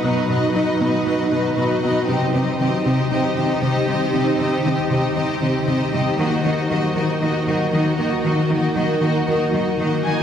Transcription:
Already playing: F#3 D#4 F#4 B4
0.03 B2 B3 D#4 F#4 B4 D#5
0.28 B2 D#4 F#4 B4 D#5
0.55 B2 D#4 F#4 B4 D#5
0.80 B2 B3 D#4 F#4 B4 D#5
1.06 B2 D#4 F#4 B4 D#5
1.31 B2 D#4 F#4 B4 D#5
1.57 B2 B3 D#4 F#4 B4 D#5
1.82 B2 D#4 F#4 B4 D#5
2.08 C3 D#3 C4 D#4 G4 C5 D#5
2.34 C3 C4 D#4 G4 D#5
2.59 C3 D#3 C4 D#4 G4 D#5
2.85 C3 C4 D#4 G4 D#5
3.11 C3 C4 D#4 G4 D#5
3.36 C3 D#3 C4 D#4 G4 D#5
3.63 C3 C4 D#4 G4 D#5
3.88 C3 G3 C4 D#4 G4 D#5
4.13 C3 C4 D#4 G4 D#5
4.39 C3 C4 D#4 G4 D#5
4.64 C3 D#3 C4 D#4 G4 D#5
4.90 C3 C4 D#4 G4 D#5
5.16 C3 C4 D#4 G4 D#5
5.41 C3 D#3 C4 D#4 G4 D#5
5.67 C3 C4 D#4 G4 D#5
5.92 C3 G3 C4 D#4 G4 D#5
6.18 D#3 A#3 D#4 F#4 A#4 D#5
6.44 D#3 A#3 D#4 F#4 D#5
6.70 D#3 F#3 A#3 D#4 F#4 D#5
6.95 D#3 A#3 D#4 F#4 D#5
7.21 D#3 A#3 D#4 F#4 D#5
7.46 D#3 F#3 A#3 D#4 F#4 D#5
7.72 D#3 A#3 D#4 F#4 D#5
7.97 D#3 A#3 D#4 F#4 D#5
8.23 D#3 A#3 D#4 F#4 D#5
8.50 D#3 A#3 D#4 F#4 D#5
8.76 D#3 F#3 A#3 D#4 F#4 D#5
9.01 D#3 A#3 D#4 F#4 D#5
9.26 D#3 A#3 D#4 F#4 D#5
9.52 D#3 F#3 A#3 D#4 F#4 D#5
9.78 D#3 A#3 D#4 F#4 D#5
10.03 D#3 A#3 D#4 F#4 D#5 G#5

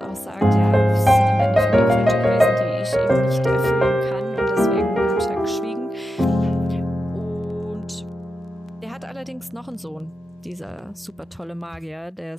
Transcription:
Already playing: G2 G3 C4 E4
0.41 G#2 F3 C4 F4 G#4
0.73 G#4 C5
1.07 C5 G5
1.39 C#5 F5
1.56 C5 D#5
1.73 A#2 G3 A#3 C#4 A#4 C#5
1.90 C#5 F5
2.06 C5 D#5
2.24 A#4 C#5
2.40 C5 D#5
2.93 A#4 C#5
3.09 C3 G4 C5
3.45 G4 A#4
3.64 G4 A#4
3.81 G4 C5
4.38 G4 A#4
4.57 G3 A#3 E4 G4
4.77 F4 G#4
4.96 G4 A#4
5.16 F4 G#4
5.36 E4 G4
6.18 F2 C3 G#3 C4 F4

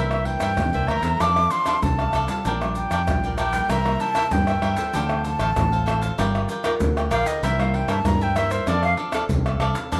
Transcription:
Already playing: C2 C3 E3 A#3 D4 E4 A#4 C5 E5
0.11 pandeiro, tamborim, shaker
0.25 E3 A#3 D4 G5, pandeiro, surdo
0.40 G2 E4 A#4 C5 E5, pandeiro, tamborim, shaker, surdo
0.57 E2 G2, pandeiro, tamborim, shaker, surdo
0.73 C2 E3 A#3 D4 A#4 C5 E5, pandeiro, shaker
0.88 D2 E4 A#4 C5 E5 A#5, pandeiro, tamborim
1.03 E2 C4 D4 A4 A#4 C5 E5, pandeiro, shaker, surdo
1.20 F2 F3 D4 A4 D5 F5 D6, pandeiro, tamborim, shaker, surdo
1.36 C4 D4 A4, pandeiro, tamborim, shaker
1.50 D4 A4 D5 F5 C6, pandeiro, shaker
1.66 D4 A4 D5 F5, pandeiro, tamborim, shaker, surdo
1.82 C2 C3 C4 D4 A4 A5, pandeiro, shaker, surdo
1.99 A4 D5 F5, pandeiro, tamborim, shaker
2.13 C2 D4 A4 D5 F5, pandeiro, tamborim, shaker
2.28 G3 D4 F4 D5 F5, pandeiro, shaker, surdo
2.32 A4
2.45 A#1 A#2 D4 A#4 D5 G5, pandeiro, shaker, surdo
2.61 G3 D4 F4, pandeiro, tamborim, shaker
2.75 G5, pandeiro, shaker, surdo
2.91 F2 D4 A#4 D5 G5, pandeiro, tamborim, shaker, surdo
3.06 A#1 F3 G3 D4 F4, pandeiro, tamborim, shaker, surdo
3.23 A#4 D5 G5, pandeiro, shaker
3.38 D4 A#4 D5 G5, pandeiro, tamborim, shaker
3.52 G3 A#3 E4 A#4 D5 G5, pandeiro, shaker, surdo
3.69 C2 C3 E4 A#4 C5 E5 A#5, pandeiro, tamborim, shaker, surdo
3.85 G3 A#3 E4, pandeiro, tamborim, shaker
4.00 E4 A#4 C5 E5 A5, pandeiro, shaker
4.15 E4 A#4 C5 E5, pandeiro, tamborim, shaker, surdo
4.31 G2 G3 A#3 E4 G5, pandeiro, shaker, surdo
4.47 A#4 C5 E5, pandeiro, tamborim, shaker
4.62 G2 E4 A#4 C5 E5, pandeiro, tamborim
4.77 C4 F4 A4 A#4 C5 E5, pandeiro, shaker, surdo
4.93 D2 D3 D4 A4 C5 F5, pandeiro, shaker, surdo
5.09 C4 F4 A4, pandeiro, tamborim, shaker
5.24 A5, pandeiro, shaker, surdo
5.39 A1 D4 A4 C5 F5, pandeiro, tamborim, shaker, surdo
5.56 A1 A2 C4 F4 A4, pandeiro, tamborim, shaker, surdo
5.72 A4 C5 F5, pandeiro, shaker
5.86 C4 D4 F4 A4 C5 F5, pandeiro, tamborim, shaker
6.02 A4 C5 F5, pandeiro, shaker, surdo
6.18 G1 G3 D4 F4 A#4 D5 G5, pandeiro, tamborim, shaker, surdo
6.35 pandeiro, tamborim, shaker
6.49 F4 A#4 D5 G5, pandeiro, shaker
6.64 D4 F4 A#4 D5 G5, pandeiro, tamborim, shaker, surdo
6.80 D2 D3, pandeiro, shaker, surdo
6.97 A#4 D5 G5, pandeiro, tamborim, shaker
7.11 A#1 D4 F4 A#4 D5 F5 G5, pandeiro, tamborim, shaker
7.25 A#4 D5 D#5 G5, pandeiro, shaker, surdo
7.43 C2 C3 G3 A#3 E4 A#4 C5 E5, pandeiro, shaker, surdo
7.59 G3 A#3 E4 F5, pandeiro, tamborim, shaker
7.74 G5, pandeiro
7.88 G2 E4 A#4 C5 E5 A5, pandeiro, tamborim, shaker, surdo
8.05 G2 G3 A#3 E4 A#5, pandeiro, tamborim, shaker, surdo
8.21 A#4 C5 E5 G5, pandeiro, shaker
8.36 G3 A#3 E4 A#4 C5 E5, pandeiro, tamborim, shaker
8.51 A#4 C5 E5, pandeiro, shaker, surdo
8.67 F2 F3 C4 D4 A4 D5 F5, pandeiro, tamborim, shaker, surdo
8.83 F5, pandeiro, tamborim, shaker
8.97 D4 A4 D5 F5, pandeiro
9.12 C4 D4 A4 D5 F5, pandeiro, tamborim, shaker, surdo
9.29 C2 C3, pandeiro, shaker, surdo
9.46 A4 D5 F5, pandeiro, tamborim, shaker
9.59 C2 C4 D4 A4 D5 F5, pandeiro, tamborim
9.75 A4 D5 F5, pandeiro, shaker, surdo
9.92 F2 F3 D4 A4 D5 F5, pandeiro, shaker, surdo

